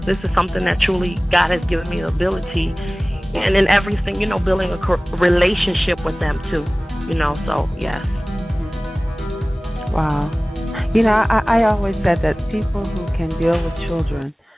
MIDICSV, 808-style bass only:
0, 0, Header, 1, 2, 480
1, 0, Start_track
1, 0, Key_signature, 1, "minor"
1, 0, Tempo, 458015
1, 265, Time_signature, 4, 2, 24, 8
1, 14908, End_track
2, 0, Start_track
2, 0, Title_t, "808-style bass"
2, 0, Program_c, 0, 38
2, 25, Note_on_c, 0, 28, 97
2, 145, Note_off_c, 0, 28, 0
2, 387, Note_on_c, 0, 28, 76
2, 499, Note_off_c, 0, 28, 0
2, 505, Note_on_c, 0, 28, 99
2, 625, Note_off_c, 0, 28, 0
2, 867, Note_on_c, 0, 28, 76
2, 979, Note_off_c, 0, 28, 0
2, 985, Note_on_c, 0, 28, 100
2, 1105, Note_off_c, 0, 28, 0
2, 1347, Note_on_c, 0, 28, 77
2, 1459, Note_off_c, 0, 28, 0
2, 1465, Note_on_c, 0, 28, 97
2, 1585, Note_off_c, 0, 28, 0
2, 1827, Note_on_c, 0, 28, 76
2, 1938, Note_off_c, 0, 28, 0
2, 1945, Note_on_c, 0, 28, 96
2, 2064, Note_off_c, 0, 28, 0
2, 2307, Note_on_c, 0, 28, 77
2, 2418, Note_off_c, 0, 28, 0
2, 2424, Note_on_c, 0, 28, 103
2, 2544, Note_off_c, 0, 28, 0
2, 2787, Note_on_c, 0, 28, 77
2, 2898, Note_off_c, 0, 28, 0
2, 2905, Note_on_c, 0, 28, 99
2, 3024, Note_off_c, 0, 28, 0
2, 3267, Note_on_c, 0, 28, 76
2, 3378, Note_off_c, 0, 28, 0
2, 3385, Note_on_c, 0, 28, 95
2, 3504, Note_off_c, 0, 28, 0
2, 3747, Note_on_c, 0, 28, 76
2, 3859, Note_off_c, 0, 28, 0
2, 3865, Note_on_c, 0, 28, 93
2, 3985, Note_off_c, 0, 28, 0
2, 4227, Note_on_c, 0, 28, 76
2, 4339, Note_off_c, 0, 28, 0
2, 4345, Note_on_c, 0, 28, 99
2, 4465, Note_off_c, 0, 28, 0
2, 4708, Note_on_c, 0, 28, 77
2, 4819, Note_off_c, 0, 28, 0
2, 4825, Note_on_c, 0, 28, 99
2, 4945, Note_off_c, 0, 28, 0
2, 5188, Note_on_c, 0, 28, 75
2, 5299, Note_off_c, 0, 28, 0
2, 5305, Note_on_c, 0, 28, 98
2, 5425, Note_off_c, 0, 28, 0
2, 5667, Note_on_c, 0, 28, 73
2, 5779, Note_off_c, 0, 28, 0
2, 5785, Note_on_c, 0, 28, 99
2, 5905, Note_off_c, 0, 28, 0
2, 6147, Note_on_c, 0, 28, 73
2, 6259, Note_off_c, 0, 28, 0
2, 6265, Note_on_c, 0, 28, 100
2, 6385, Note_off_c, 0, 28, 0
2, 6628, Note_on_c, 0, 28, 76
2, 6739, Note_off_c, 0, 28, 0
2, 6745, Note_on_c, 0, 28, 102
2, 6865, Note_off_c, 0, 28, 0
2, 7107, Note_on_c, 0, 28, 78
2, 7219, Note_off_c, 0, 28, 0
2, 7225, Note_on_c, 0, 28, 100
2, 7344, Note_off_c, 0, 28, 0
2, 7587, Note_on_c, 0, 28, 79
2, 7699, Note_off_c, 0, 28, 0
2, 7705, Note_on_c, 0, 28, 98
2, 7825, Note_off_c, 0, 28, 0
2, 8067, Note_on_c, 0, 28, 73
2, 8178, Note_off_c, 0, 28, 0
2, 8184, Note_on_c, 0, 28, 102
2, 8304, Note_off_c, 0, 28, 0
2, 8547, Note_on_c, 0, 28, 80
2, 8659, Note_off_c, 0, 28, 0
2, 8665, Note_on_c, 0, 28, 95
2, 8785, Note_off_c, 0, 28, 0
2, 9027, Note_on_c, 0, 28, 76
2, 9139, Note_off_c, 0, 28, 0
2, 9145, Note_on_c, 0, 28, 99
2, 9265, Note_off_c, 0, 28, 0
2, 9507, Note_on_c, 0, 28, 75
2, 9619, Note_off_c, 0, 28, 0
2, 9625, Note_on_c, 0, 28, 97
2, 9745, Note_off_c, 0, 28, 0
2, 9987, Note_on_c, 0, 28, 76
2, 10099, Note_off_c, 0, 28, 0
2, 10106, Note_on_c, 0, 28, 104
2, 10225, Note_off_c, 0, 28, 0
2, 10468, Note_on_c, 0, 28, 79
2, 10579, Note_off_c, 0, 28, 0
2, 10586, Note_on_c, 0, 28, 100
2, 10705, Note_off_c, 0, 28, 0
2, 10948, Note_on_c, 0, 28, 80
2, 11059, Note_off_c, 0, 28, 0
2, 11066, Note_on_c, 0, 28, 98
2, 11185, Note_off_c, 0, 28, 0
2, 11427, Note_on_c, 0, 28, 75
2, 11539, Note_off_c, 0, 28, 0
2, 11546, Note_on_c, 0, 28, 96
2, 11665, Note_off_c, 0, 28, 0
2, 11908, Note_on_c, 0, 28, 77
2, 12020, Note_off_c, 0, 28, 0
2, 12026, Note_on_c, 0, 28, 98
2, 12145, Note_off_c, 0, 28, 0
2, 12388, Note_on_c, 0, 28, 80
2, 12499, Note_off_c, 0, 28, 0
2, 12506, Note_on_c, 0, 28, 99
2, 12625, Note_off_c, 0, 28, 0
2, 12867, Note_on_c, 0, 28, 81
2, 12978, Note_off_c, 0, 28, 0
2, 12985, Note_on_c, 0, 28, 98
2, 13104, Note_off_c, 0, 28, 0
2, 13348, Note_on_c, 0, 28, 74
2, 13459, Note_off_c, 0, 28, 0
2, 13465, Note_on_c, 0, 28, 97
2, 13585, Note_off_c, 0, 28, 0
2, 13827, Note_on_c, 0, 28, 78
2, 13939, Note_off_c, 0, 28, 0
2, 13946, Note_on_c, 0, 28, 100
2, 14065, Note_off_c, 0, 28, 0
2, 14308, Note_on_c, 0, 28, 78
2, 14419, Note_off_c, 0, 28, 0
2, 14426, Note_on_c, 0, 28, 100
2, 14545, Note_off_c, 0, 28, 0
2, 14788, Note_on_c, 0, 28, 77
2, 14899, Note_off_c, 0, 28, 0
2, 14908, End_track
0, 0, End_of_file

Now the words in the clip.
this is something that truly God has given me the ability and in everything, you know, building a relationship with them too, you know. So yes. Mm-hmm. Wow. You know, I, I always said that people who can deal with children